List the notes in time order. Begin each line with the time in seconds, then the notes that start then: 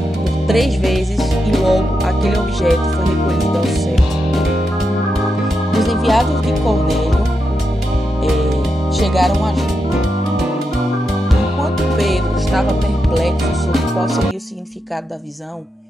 Already playing: F2 D#3 G3 A#3
0.14 D#3 G3 C4, ride
0.26 D#2, kick, ride
0.49 G3 A#3 D#4
0.60 C2, kick, hi-hat pedal, ride
0.84 G3 A#3 D#4, snare, ride
0.95 A#1, kick, ride
1.18 D#3 G3 A#3, snare
1.31 G#1 G3 A#3 D#4, kick, hi-hat pedal, ride
1.53 G3 A#3 D#4, snare, ride
1.65 G1 G3 A#3 D#4
1.88 G3 A#3 D#4
2.00 C2, kick, hi-hat pedal, ride
2.22 G3 A#3 D#4 F4, ride
2.35 A#1, kick, ride
2.46 G1
2.58 D#2 A#3 D#4 G4
2.70 D2, kick, hi-hat pedal, ride
2.93 A#3 F4, ride
3.06 D#2 G3 A#3 D#4, kick, ride
3.27 G3 A#3 D#4, snare
3.40 G2, kick, hi-hat pedal, ride
3.53 snare
3.63 D#3 G3 A#3 D#4, snare, ride
3.75 F2, kick, ride
3.92 B3
3.98 F2 D#3 G3 C4, kick, crash
4.10 D#2, hi-hat pedal
4.33 G#3 C4 F4, snare, ride
4.45 F2 D#3 G#3 C4, kick, ride
4.67 F4, ride
4.71 C4 G#4
4.80 G2, kick, hi-hat pedal, ride
5.03 C4 D#4 G4
5.15 G#2, kick, ride
5.37 D#3 G#3 C4 G#4
5.42 C4 D#4
5.50 F#2, kick, hi-hat pedal, ride
5.73 D#3 G#3 C4 D#4 G4, snare, ride
5.77 C4
5.85 F2, kick, ride
5.96 D#2
6.07 C2 G#3 F4, snare
6.12 C4
6.20 D#2, kick, hi-hat pedal, ride
6.43 D#3 G#3 C4, ride
6.55 C2, kick, ride
6.75 G#3 C4 D#4
6.90 A#1, kick, snare, hi-hat pedal, ride
7.05 D#4
7.12 A#3 F4, kick, ride
7.24 C2, kick, ride
7.40 D4
7.46 D#4
7.51 G3 A#3
7.59 G#1, kick, hi-hat pedal, ride
7.76 A#3
7.82 C4 D#4, ride
7.86 G3
7.94 A#1, kick
8.28 C2 G3 A#3 D#4, kick, hi-hat pedal, ride
8.52 ride
8.63 D#2, kick, ride
8.98 D2 G3 A#3 D#4, kick, hi-hat pedal, ride
9.22 snare
9.34 D#2, kick, ride
9.56 G3 A#3 D#4, snare
9.68 F2, kick, hi-hat pedal, ride
9.80 D#2
9.84 E4
9.90 C2 F3 B3 D4 F4, ride
10.03 G2, kick, ride
10.24 B3 D#4, ride
10.38 D3 F3 B3 D4, kick, hi-hat pedal, ride
10.59 D#4, ride
10.72 B2 B3 D4 F4, kick, ride
10.93 G4
11.06 G2 G4, kick, hi-hat pedal, ride
11.29 D#3 G#3 C4 F4, kick, crash
11.34 G#3 C4
11.42 F2
11.78 D#2 D#3 G#3 C4, kick, hi-hat pedal, ride
11.89 snare
12.00 snare, ride
12.12 G#1, kick
12.34 D#3 G#3 C4
12.47 A#1 D#3 G#3, kick, hi-hat pedal, ride
12.51 C4
12.68 G3 A#3 D#4, ride
12.81 C2, kick, ride
12.98 D4
13.04 G3 A#3 D#4, kick
13.16 D2, kick, hi-hat pedal, ride
13.39 G3 A#3 D#4 F4, ride
13.51 D#2, kick
13.66 F4
13.73 A#3 D#4 G4, snare, ride
13.87 A#2, hi-hat pedal
14.09 A#3 C#4 F4, snare, ride
14.21 G2 F3 A#3 C#4, kick, ride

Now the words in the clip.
por três vezes e logo aquele objeto foi recolhido ao céu. Os enviados de Cornélio é, chegaram a Jope. Enquanto Pedro estava perplexo sobre qual seria o significado da visão,